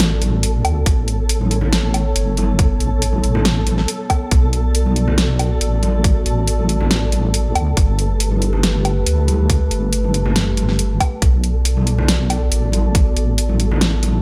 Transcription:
0.00 0.63 A1 medium
0.00 7.73 B3 medium
0.00 0.83 F#4 medium
0.00 11.21 A4 medium
0.00 0.83 D5 medium
0.21 closed hi-hat medium
0.21 high conga medium
0.43 closed hi-hat medium
0.65 0.85 D2 medium
0.65 closed hi-hat medium
0.65 low woodblock medium
0.86 2.14 A1 medium
0.86 4.28 A4 medium
0.86 4.28 C#5 medium
0.86 kick loud
0.86 closed hi-hat medium
1.08 closed hi-hat medium
1.29 closed hi-hat medium
1.41 high conga medium
1.51 closed hi-hat medium
1.61 low conga medium
1.73 snare loud
1.73 closed hi-hat medium
1.94 closed hi-hat medium
1.94 low woodblock soft
2.16 2.79 G1 medium
2.16 closed hi-hat medium
2.37 closed hi-hat soft
2.37 high conga medium
2.59 kick loud
2.59 closed hi-hat medium
2.80 3.22 A1 medium
2.80 closed hi-hat soft
3.02 closed hi-hat medium
3.13 high conga medium
3.24 3.87 A1 loud
3.24 closed hi-hat medium
3.35 low conga medium
3.45 snare loud
3.45 closed hi-hat medium
3.67 closed hi-hat soft
3.67 high conga medium
3.78 snare soft
3.88 closed hi-hat medium
4.10 kick medium
4.10 closed hi-hat medium
4.10 low woodblock medium
4.31 5.59 B1 medium
4.31 7.74 F#4 medium
4.31 7.73 D5 medium
4.31 kick loud
4.31 closed hi-hat medium
4.53 closed hi-hat soft
4.75 closed hi-hat medium
4.86 high conga medium
4.96 closed hi-hat soft
5.08 low conga medium
5.18 snare loud
5.18 closed hi-hat medium
5.39 closed hi-hat soft
5.39 low woodblock soft
5.61 6.24 A1 medium
5.61 closed hi-hat medium
5.83 closed hi-hat soft
5.83 high conga medium
6.04 kick loud
6.04 closed hi-hat medium
6.26 7.54 A1 medium
6.26 closed hi-hat soft
6.47 closed hi-hat medium
6.59 high conga medium
6.69 closed hi-hat soft
6.80 low conga medium
6.91 snare loud
6.91 closed hi-hat medium
7.12 closed hi-hat soft
7.12 high conga medium
7.34 closed hi-hat medium
7.55 7.75 D2 loud
7.55 closed hi-hat soft
7.55 low woodblock medium
7.77 9.05 G1 loud
7.77 11.19 A3 medium
7.77 11.19 G4 medium
7.77 11.19 B4 medium
7.77 kick loud
7.77 closed hi-hat medium
7.99 closed hi-hat medium
8.20 closed hi-hat medium
8.31 high conga medium
8.42 closed hi-hat soft
8.53 low conga medium
8.63 snare loud
8.63 closed hi-hat medium
8.85 closed hi-hat soft
8.85 low woodblock medium
9.06 9.70 D2 medium
9.06 closed hi-hat medium
9.28 closed hi-hat medium
9.28 high conga medium
9.50 kick loud
9.50 closed hi-hat medium
9.71 10.99 G1 loud
9.71 closed hi-hat medium
9.93 closed hi-hat medium
10.04 high conga medium
10.14 closed hi-hat medium
10.26 low conga medium
10.36 snare loud
10.36 closed hi-hat medium
10.57 closed hi-hat medium
10.57 high conga medium
10.69 snare soft
10.79 closed hi-hat medium
11.00 kick medium
11.00 closed hi-hat medium
11.00 low woodblock medium
11.22 12.50 B1 loud
11.22 14.22 B3 medium
11.22 14.22 F#4 medium
11.22 14.22 A4 medium
11.22 14.22 D5 medium
11.22 kick loud
11.22 closed hi-hat medium
11.44 closed hi-hat medium
11.65 closed hi-hat medium
11.77 high conga medium
11.87 closed hi-hat medium
11.98 low conga medium
12.08 snare loud
12.08 closed hi-hat medium
12.30 closed hi-hat medium
12.30 low woodblock medium
12.52 13.15 A1 loud
12.52 closed hi-hat medium
12.72 closed hi-hat medium
12.72 high conga medium
12.95 kick loud
12.95 closed hi-hat medium
13.16 14.22 A1 medium
13.16 closed hi-hat medium
13.38 closed hi-hat medium
13.49 high conga medium
13.60 closed hi-hat medium
13.71 low conga loud
13.81 snare loud
13.81 closed hi-hat medium
14.03 closed hi-hat medium
14.03 high conga medium

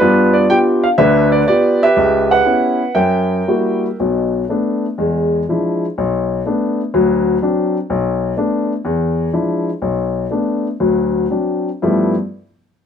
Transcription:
0.00 0.43 G2 medium
0.00 0.43 B3 medium
0.00 0.94 D4 medium
0.00 0.48 F4 medium
0.00 0.34 B4 medium
0.33 0.49 D5 medium
0.49 0.84 B3 soft
0.49 0.84 F4 medium
0.49 0.85 G4 medium
0.49 0.57 G5 medium
0.84 0.89 F5 medium
0.98 1.41 D2 medium
0.98 1.41 D3 medium
0.98 1.83 B4 medium
0.98 1.28 E5 loud
1.32 1.46 D5 medium
1.48 1.83 B3 medium
1.48 1.83 F4 soft
1.48 1.83 G4 medium
1.48 1.82 D5 medium
1.83 2.77 G4 medium
1.83 2.30 B4 medium
1.83 2.32 E5 loud
1.97 2.39 C#2 medium
2.31 2.92 B4 medium
2.31 2.98 F#5 medium
2.45 2.81 B3 soft
2.45 2.81 C#4 soft
2.45 2.81 E4 medium
2.95 3.41 F#2 medium
2.95 3.95 A#4 medium
2.95 3.95 E5 medium
2.95 3.79 G5 medium
3.48 3.85 G3 soft
3.48 3.85 A#3 soft
3.48 3.86 E4 soft
3.48 3.85 F#4 soft
4.00 4.43 B1 medium
4.00 4.43 B2 medium
4.49 4.85 A3 soft
4.49 4.85 B3 soft
4.49 4.85 D4 medium
4.98 5.41 E2 medium
4.98 5.42 G#3 medium
5.49 5.84 F3 soft
5.49 5.84 G#3 soft
5.49 5.84 D4 soft
5.49 5.85 E4 soft
5.98 6.40 B1 medium
6.46 6.80 A3 soft
6.46 6.80 B3 soft
6.46 6.81 D4 soft
6.94 7.35 D2 medium
6.94 7.36 F#3 medium
7.42 7.76 F#3 soft
7.42 7.76 C4 soft
7.42 7.77 D4 medium
7.90 8.32 B1 medium
8.37 8.72 A3 soft
8.37 8.72 B3 soft
8.37 8.72 D4 medium
8.85 9.27 E2 medium
9.33 9.68 F3 soft
9.33 9.69 G#3 soft
9.33 9.69 D4 soft
9.33 9.69 E4 soft
9.82 10.24 B1 medium
10.31 10.66 A3 soft
10.31 10.66 B3 soft
10.31 10.66 D4 soft
10.80 11.24 D2 medium
10.80 11.24 F#3 medium
11.30 11.68 F#3 soft
11.30 11.68 C4 soft
11.30 11.68 D4 soft
11.82 12.13 G2 medium
11.82 12.13 F3 soft
11.82 12.14 A3 medium
11.82 12.14 B3 soft
11.82 12.14 E4 medium

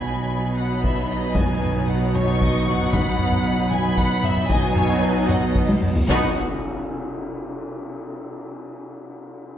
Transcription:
0.00 4.46 B1 medium
0.00 4.46 B2 medium
0.00 4.47 B2 medium
0.00 4.46 F#3 medium
0.00 4.46 B3 medium
0.00 4.46 D#4 medium
0.00 0.54 G#5 medium
0.00 0.56 B5 medium
0.57 0.84 F#5 medium
0.57 1.34 B5 medium
0.84 1.10 E5 medium
0.84 taiko medium
1.11 1.37 D#5 medium
1.35 2.16 B4 medium
1.35 1.89 G#5 medium
1.35 taiko loud
1.62 taiko low-mid medium
1.75 taiko low-mid soft
1.89 2.15 F#5 medium
2.15 2.41 C#5 medium
2.15 2.94 C#6 loud
2.15 taiko low-mid medium
2.41 2.67 D#5 medium
2.41 taiko medium
2.67 3.70 F#5 medium
2.67 taiko low-mid medium
2.80 taiko low-mid soft
2.93 3.72 B5 medium
2.93 taiko loud
3.19 taiko low-mid medium
3.32 taiko low-mid medium
3.71 3.98 G#5 medium
3.71 4.49 B5 loud
3.71 taiko low-mid medium
3.97 4.24 F#5 medium
3.97 taiko medium
4.23 4.50 E5 medium
4.23 taiko low-mid medium
4.36 taiko low-mid soft
4.49 5.87 B1 medium
4.49 5.87 B2 medium
4.49 5.80 B2 medium
4.49 5.81 F#3 medium
4.49 5.86 F#3 medium
4.49 5.80 B3 medium
4.49 5.80 D#4 medium
4.49 5.86 D#4 medium
4.49 4.76 D#5 medium
4.49 5.30 G#5 loud
4.49 taiko loud
4.49 reverse cymbal medium
4.75 5.02 C#5 medium
4.75 taiko low-mid medium
4.89 taiko low-mid medium
5.02 5.29 B4 medium
5.28 5.69 D#5 medium
5.28 5.57 F#5 medium
5.28 taiko low-mid medium
5.55 taiko medium
5.69 taiko high medium
5.83 taiko low-mid medium
5.96 taiko low medium
6.09 6.39 B1 medium
6.09 6.39 B2 medium
6.09 6.31 B2 medium
6.09 6.31 F#3 medium
6.09 6.31 B3 medium
6.09 6.39 B3 medium
6.09 6.32 D#4 medium
6.09 6.39 D#4 medium
6.09 6.39 F#4 medium
6.09 6.39 F#5 medium
6.09 6.40 B5 medium
6.09 taiko loud
6.09 tam-tam medium
6.09 impact medium

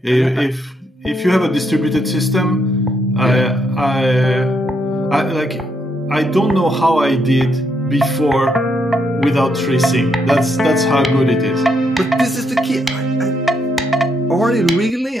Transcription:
0.58 4.23 C3 medium
0.58 14.90 C4 medium
0.58 14.90 C5 medium
0.96 4.23 G3 medium
1.05 2.09 A3 soft
1.05 finger snap medium
1.33 4.23 D#4 medium
1.65 4.23 A#2 medium
1.95 finger snap medium
2.25 11.51 D5 medium
2.87 finger snap medium
3.78 finger snap loud
4.24 7.88 D3 medium
4.24 5.27 G3 medium
4.60 7.87 A3 medium
4.69 finger snap loud
4.74 8.96 F4 medium
4.83 14.90 C4 medium
5.60 finger snap loud
6.50 finger snap loud
7.41 finger snap loud
7.87 11.50 A#2 medium
8.01 low woodblock medium
8.11 11.50 F3 medium
8.32 finger snap loud
8.36 11.51 A4 medium
8.47 low woodblock soft
8.55 9.59 A#3 medium
8.55 low woodblock soft
8.92 low woodblock soft
9.23 finger snap medium
9.83 low woodblock medium
10.14 finger snap medium
10.29 low woodblock soft
10.37 low woodblock soft
10.59 11.63 A3 medium
11.05 finger snap loud
11.51 14.90 C#3 medium
11.66 low woodblock medium
11.92 14.90 G#3 medium
11.97 finger snap medium
12.12 low woodblock medium
12.19 low woodblock soft
12.23 14.90 D#5 medium
12.57 low woodblock soft
12.77 14.90 F4 medium
12.87 finger snap medium
13.48 low woodblock medium
13.78 finger snap medium
13.93 low woodblock medium
14.01 low woodblock soft
14.69 finger snap loud

